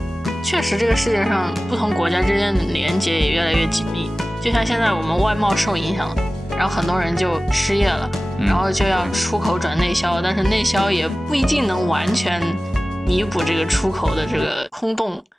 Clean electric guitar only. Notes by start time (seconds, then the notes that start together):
Already playing: C#5
0.28 B4
0.94 A4
1.26 G#4
1.91 F#4
2.23 A4
3.54 G#4
4.20 B4
4.86 C#5
5.52 B4
6.18 A4
6.52 G#4
7.17 F#4
7.51 A4
8.81 B4
9.79 C#5
10.45 B4
11.44 D#5
12.42 C#5
12.76 C#5
13.41 A4
14.08 A4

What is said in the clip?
确实这个世界上不同国家之间的连接也越来越紧密。就像现在我们外贸受影响了，然后很多人就失业了，嗯然后就要出口转内销，但是内销也不一定能完全弥补这个出口的这个空洞。